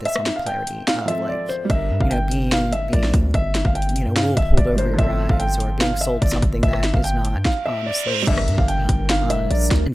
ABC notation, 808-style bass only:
X:1
M:4/4
L:1/16
Q:1/4=146
K:Gdor
V:1 name="808-style bass" clef=bass
z16 | G,,,2 G,, G,,,8- G,,, B,,,2 D,,2 | G,,,3 G,,,4 G,,3 G,,,2 G,,,4 | G,,,3 G,,,8- G,,, G,,,2 G,,,2 |
G,,,3 G,,,4 G,, z8 | G,,,2 G,, G,,,3 G,,,4 F,,,2 B,,,2 D,,2 |]